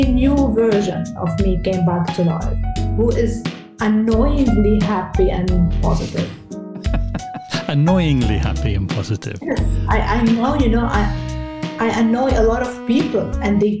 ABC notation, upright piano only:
X:1
M:4/4
L:1/16
Q:"Swing 16ths" 1/4=88
K:B
V:1 name="Upright piano"
c d2 e f d2 e3 f2 g e2 f- | f4- f z3 _e2 =f2 e2 =g2 | e2 d2 z4 e2 f2 e2 g2 | f2 e2 z12 |
z16 |]
V:2 name="Upright piano" clef=bass
z2 [F,B,DE]2 z12 | [G,=A,E]8 [=G,A,_E]2 z6 | [D,F,G,]6 [F,G,D]2 z8 | [D,E,B,]6 z2 [E,G,A,D]2 z6 |
z16 |]